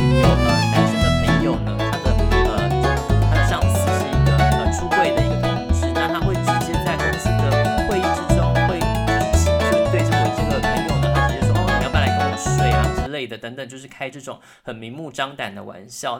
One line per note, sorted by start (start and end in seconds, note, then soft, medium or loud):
0.00 0.19 C#2 loud
0.00 0.47 B2 loud
0.00 0.13 B4 medium
0.11 0.25 C5 loud
0.23 0.45 B1 loud
0.23 0.48 E3 loud
0.23 0.48 G#3 medium
0.23 0.32 B3 loud
0.23 0.29 B3 medium
0.23 0.49 B3 loud
0.23 0.32 E4 loud
0.23 0.30 E4 medium
0.23 0.49 E4 medium
0.23 0.33 B4 loud
0.23 0.36 C#5 loud
0.23 0.33 G#5 loud
0.36 0.50 D5 medium
0.49 0.86 A1 medium
0.49 0.99 A2 loud
0.49 0.64 A5 loud
0.62 0.77 G#5 loud
0.74 1.00 E3 medium
0.74 0.84 A3 medium
0.74 1.00 A3 medium
0.74 0.82 A3 medium
0.74 1.00 C#4 medium
0.74 0.82 C#4 medium
0.74 0.84 E4 medium
0.74 0.82 E4 medium
0.74 1.01 E4 medium
0.74 0.85 C#5 loud
0.74 0.88 F#5 medium
0.74 0.85 A5 loud
0.89 1.25 E5 loud
1.01 1.38 E1 medium
1.01 1.51 E2 medium
1.26 1.39 E3 medium
1.26 1.40 A3 loud
1.26 1.36 A3 medium
1.26 1.34 A3 medium
1.26 1.40 C#4 medium
1.26 1.34 C#4 medium
1.26 1.36 E4 loud
1.26 1.39 E4 medium
1.26 1.34 E4 medium
1.26 1.37 C#5 loud
1.26 1.37 A5 loud
1.40 1.54 C#4 medium
1.40 1.52 E4 medium
1.53 1.90 A1 medium
1.53 1.90 E3 medium
1.67 2.74 C#4 medium
1.79 1.88 A3 medium
1.79 1.88 E4 medium
1.79 2.16 E4 medium
1.79 1.89 C#5 medium
1.79 1.89 A5 medium
1.93 2.29 A4 medium
1.93 2.05 B4 loud
2.05 2.42 E1 medium
2.05 2.42 A3 medium
2.05 2.18 A4 medium
2.18 2.55 E4 medium
2.18 2.31 G#4 medium
2.31 2.40 A3 medium
2.31 2.40 E4 loud
2.31 2.44 F#4 medium
2.31 2.58 A4 medium
2.31 2.41 C#5 loud
2.31 2.41 A5 loud
2.45 2.58 A3 medium
2.45 2.57 E4 medium
2.57 2.94 C#2 medium
2.57 2.70 F4 medium
2.57 2.82 F4 medium
2.70 3.07 B3 medium
2.70 2.83 F#4 medium
2.83 2.92 B3 medium
2.83 3.09 F4 medium
2.83 2.93 F4 loud
2.83 2.97 G#4 medium
2.83 2.93 C#5 loud
2.83 2.93 G#5 loud
2.97 3.33 C#4 medium
2.97 3.09 A4 loud
3.09 3.46 G#1 medium
3.09 3.34 F4 medium
3.09 3.21 G#4 medium
3.22 3.47 B3 medium
3.22 3.35 A4 medium
3.35 3.44 B3 medium
3.35 3.44 F4 loud
3.35 3.61 F4 medium
3.35 3.48 B4 medium
3.35 3.45 C#5 loud
3.35 3.45 G#5 loud
3.48 3.61 B3 medium
3.48 3.61 C5 medium
3.61 3.98 F#2 medium
3.61 3.98 A3 medium
3.61 3.74 C#5 medium
3.75 4.11 C#4 medium
3.75 3.87 D5 medium
3.87 3.96 A3 medium
3.87 3.96 F#4 loud
3.87 4.12 F#4 medium
3.87 4.00 B4 medium
3.87 3.96 C#5 loud
3.87 3.97 F#5 loud
4.00 4.37 A3 medium
4.00 4.12 G#4 medium
4.13 4.50 C#2 medium
4.13 4.50 F#4 medium
4.13 4.26 A4 medium
4.26 4.63 A4 medium
4.26 4.38 C#5 medium
4.38 4.48 A3 medium
4.38 4.65 A3 medium
4.38 4.48 F#4 loud
4.38 4.48 C#5 loud
4.38 4.51 F#5 medium
4.38 4.49 F#5 loud
4.52 4.65 F#4 medium
4.52 4.65 A5 loud
4.65 5.02 E2 medium
4.65 4.90 E4 medium
4.65 4.79 G#5 loud
4.79 5.15 B3 medium
4.79 4.91 F#5 medium
4.91 5.00 B3 medium
4.91 5.04 E4 medium
4.91 5.01 E4 loud
4.91 5.01 B4 loud
4.91 5.04 E5 medium
4.91 5.01 G#5 loud
5.05 5.16 E4 medium
5.05 5.17 D5 loud
5.17 5.54 B1 medium
5.17 5.42 E4 medium
5.17 5.54 E5 medium
5.31 5.55 B3 medium
5.43 5.52 B3 loud
5.43 5.80 E4 medium
5.43 5.53 E4 medium
5.43 5.53 B4 loud
5.43 5.53 G#5 loud
5.56 5.93 B3 medium
5.69 6.06 E2 medium
5.69 6.06 E3 medium
5.83 5.95 E4 medium
5.95 6.04 B3 medium
5.95 6.05 E4 loud
5.95 6.08 E4 medium
5.95 6.05 B4 loud
5.95 6.05 G#5 loud
6.09 6.34 E4 medium
6.21 6.58 B1 medium
6.21 6.58 B3 medium
6.34 6.47 E4 medium
6.34 6.47 E5 medium
6.47 6.56 B3 loud
6.47 6.56 E4 loud
6.47 6.74 E4 medium
6.47 6.57 B4 loud
6.47 6.60 G#5 medium
6.47 6.57 G#5 loud
6.61 6.74 B3 medium
6.61 6.73 B5 loud
6.73 7.10 D2 medium
6.73 7.10 F#3 medium
6.73 6.86 A5 loud
6.86 7.23 D4 medium
6.86 6.99 B5 loud
6.99 7.08 A3 medium
6.99 7.36 F#4 medium
6.99 7.09 F#4 loud
6.99 7.09 D5 loud
6.99 7.12 G#5 loud
6.99 7.09 A5 loud
7.13 7.49 A4 medium
7.13 7.26 F5 medium
7.25 7.62 A1 medium
7.25 7.62 A3 medium
7.25 7.38 F#5 loud
7.39 7.75 F#4 medium
7.39 7.51 A4 medium
7.51 7.60 A3 loud
7.51 7.61 F#4 loud
7.51 7.78 A4 medium
7.51 7.65 D5 medium
7.51 7.61 D5 loud
7.51 7.61 A5 loud
7.65 7.77 A3 medium
7.65 7.78 F#5 loud
7.77 8.14 E2 medium
7.77 8.03 E4 medium
7.77 7.91 G#5 loud
7.91 8.27 B3 medium
7.91 8.04 F#5 loud
8.02 8.12 B3 medium
8.02 8.12 E4 loud
8.02 8.29 E4 medium
8.02 8.12 D5 loud
8.02 8.17 E5 medium
8.02 8.13 G#5 loud
8.17 8.53 D4 medium
8.17 8.29 C#5 medium
8.29 8.66 B1 loud
8.29 8.55 E4 medium
8.29 8.37 D5 medium
8.42 8.67 B3 medium
8.55 8.64 B3 medium
8.55 9.07 E4 medium
8.55 8.64 E4 loud
8.55 8.65 D5 loud
8.55 8.65 G#5 loud
8.69 8.81 B3 medium
8.81 9.18 A1 medium
8.81 9.18 A3 medium
8.81 8.94 A5 loud
8.95 9.07 G#5 loud
9.07 9.16 A3 medium
9.07 9.16 E4 loud
9.07 9.32 E4 medium
9.07 9.17 C#5 loud
9.07 9.20 F#5 medium
9.07 9.17 A5 medium
9.21 9.57 A3 medium
9.21 9.33 D#5 loud
9.33 9.69 E2 loud
9.33 9.70 E4 medium
9.33 9.46 E5 loud
9.46 9.83 A4 medium
9.46 9.60 D5 loud
9.60 9.85 A3 medium
9.60 9.69 A3 medium
9.60 9.69 E4 loud
9.60 9.72 B4 medium
9.60 9.69 C#5 loud
9.60 9.69 A5 loud
9.72 9.86 E4 medium
9.72 9.85 D5 loud
9.85 10.22 A1 medium
9.85 10.89 C#4 medium
9.85 9.98 C#5 medium
9.99 10.24 E4 medium
9.99 10.11 E5 loud
10.11 10.20 A3 medium
10.11 10.21 E4 medium
10.11 10.48 A4 medium
10.11 10.21 C#5 loud
10.11 10.24 F#5 loud
10.11 10.21 A5 loud
10.25 10.61 E4 medium
10.25 10.37 D#5 medium
10.37 10.74 E1 medium
10.37 10.63 A3 medium
10.37 10.50 E5 loud
10.50 10.87 A4 medium
10.50 10.63 F5 loud
10.63 10.72 A3 medium
10.63 10.90 A3 medium
10.63 10.72 E4 medium
10.63 10.73 C#5 loud
10.63 10.76 F#5 loud
10.63 10.73 A5 loud
10.77 10.90 E4 medium
10.77 10.88 G#5 loud
10.88 11.26 C#2 medium
10.88 11.26 C#4 medium
10.88 11.02 F5 loud
11.03 11.15 F4 medium
11.03 11.15 D5 medium
11.15 11.24 B3 medium
11.15 11.24 F4 medium
11.15 11.28 F4 medium
11.15 11.28 C#5 medium
11.15 11.25 C#5 loud
11.15 11.25 G#5 loud
11.29 11.54 F4 medium
11.29 11.42 A#4 medium
11.41 11.78 G#1 medium
11.41 11.66 B3 medium
11.41 11.50 B4 loud
11.55 11.80 F4 medium
11.55 11.67 F5 medium
11.67 11.76 B3 medium
11.67 11.93 B3 medium
11.67 11.77 F4 loud
11.67 11.77 C#5 loud
11.67 11.80 D#5 medium
11.67 11.77 G#5 loud
11.81 11.94 F4 medium
11.81 12.05 E5 medium
11.93 12.30 F#2 medium
11.93 12.30 A3 medium
12.07 12.31 A4 medium
12.07 12.31 F#5 medium
12.19 12.29 A3 medium
12.19 12.56 C#4 medium
12.19 12.29 F#4 medium
12.19 12.29 C#5 medium
12.19 12.29 F#5 loud
12.33 12.69 A4 medium
12.45 12.82 C#2 medium
12.45 12.82 F#4 medium
12.58 12.95 A3 medium
12.58 12.71 F#5 loud
12.71 12.98 F#3 medium
12.71 12.80 A3 loud
12.71 12.81 F#4 medium
12.71 12.81 C#5 medium
12.71 12.83 D#5 medium
12.71 12.81 F#5 loud
12.84 12.98 F#4 medium
12.84 13.06 E5 loud
12.97 13.06 E2 medium
12.97 13.06 B3 medium